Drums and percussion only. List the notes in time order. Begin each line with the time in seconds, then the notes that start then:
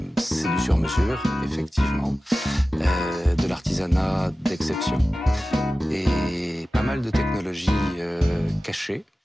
0.04 closed hi-hat
0.17 snare, tambourine
0.30 closed hi-hat
0.44 closed hi-hat, tambourine
0.58 closed hi-hat
0.70 kick, closed hi-hat
0.84 snare, closed hi-hat
0.97 kick, closed hi-hat, tambourine
1.11 closed hi-hat
1.24 snare, tambourine
1.38 closed hi-hat
1.51 open hi-hat, tambourine
1.65 closed hi-hat
1.77 kick, closed hi-hat, tambourine
1.91 closed hi-hat
2.04 closed hi-hat, tambourine
2.19 closed hi-hat
2.32 snare, tambourine
2.45 closed hi-hat
2.58 kick, closed hi-hat, tambourine
2.72 closed hi-hat
2.84 kick, closed hi-hat
2.98 snare, closed hi-hat
3.12 closed hi-hat, tambourine
3.26 kick, closed hi-hat
3.38 snare, tambourine
3.52 closed hi-hat
3.65 open hi-hat, tambourine
3.79 closed hi-hat
3.91 kick, closed hi-hat, tambourine
4.05 closed hi-hat
4.18 closed hi-hat, tambourine
4.32 closed hi-hat
4.45 snare, tambourine
4.59 closed hi-hat
4.72 closed hi-hat, tambourine
4.86 closed hi-hat
4.99 kick, closed hi-hat, tambourine
5.13 snare, closed hi-hat
5.26 kick, closed hi-hat, tambourine
5.40 closed hi-hat
5.53 snare, tambourine
5.67 closed hi-hat
5.80 open hi-hat, tambourine
5.94 closed hi-hat
6.06 kick, snare, crash
6.74 kick, snare
7.14 kick, snare
7.67 kick, snare, crash
8.21 kick, crash, tambourine
8.35 closed hi-hat
8.48 closed hi-hat, tambourine
8.62 closed hi-hat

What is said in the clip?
c'est du sur-mesure, effectivement, euh, de l'artisanat d'exception et pas mal de technologies euh, cachées